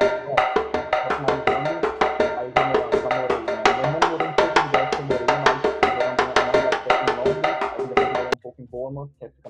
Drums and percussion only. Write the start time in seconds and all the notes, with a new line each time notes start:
0.01 bombo rim, bombo low, cowbell, djembe bass
0.37 bombo rim, cowbell, djembe slap
0.56 djembe tone
0.74 bombo low, cowbell, djembe tone
0.93 bombo rim, cowbell
1.10 djembe slap, djembe tone
1.28 bombo rim, cowbell, djembe tone
1.47 bombo rim, bombo low, djembe tone, djembe bass
1.65 cowbell
1.83 djembe slap, djembe tone
2.01 bombo rim, cowbell, djembe tone
2.19 bombo low, cowbell, djembe slap, djembe tone, djembe bass
2.56 bombo rim, cowbell, djembe slap, djembe tone
2.74 djembe tone
2.92 bombo low, cowbell, djembe tone, djembe bass
3.11 bombo rim, cowbell
3.30 djembe slap, djembe tone
3.48 bombo rim, cowbell, djembe slap, djembe tone
3.65 bombo rim, bombo low, djembe slap, djembe bass
3.84 cowbell, djembe tone
4.02 djembe slap
4.20 bombo rim, djembe slap, djembe tone
4.38 bombo low, cowbell, djembe slap, djembe bass
4.56 djembe slap
4.74 bombo rim, cowbell, djembe tone
4.92 djembe slap, djembe tone
5.10 bombo low, cowbell, djembe bass
5.28 bombo rim, cowbell, djembe slap
5.46 djembe slap
5.64 bombo rim, cowbell, djembe tone
5.82 bombo rim, bombo low, djembe slap, djembe bass
6.00 cowbell
6.19 djembe slap
6.36 bombo rim, cowbell, djembe slap, djembe tone
6.54 bombo rim, bombo low, cowbell, djembe tone, djembe bass
6.72 djembe slap
6.90 bombo rim, cowbell, djembe slap
7.08 djembe slap, djembe tone
7.25 bombo low, cowbell, djembe bass
7.44 bombo rim, cowbell
7.61 djembe slap
7.79 bombo rim, djembe tone
7.97 bombo rim, bombo low, djembe tone, djembe bass
8.15 cowbell, djembe tone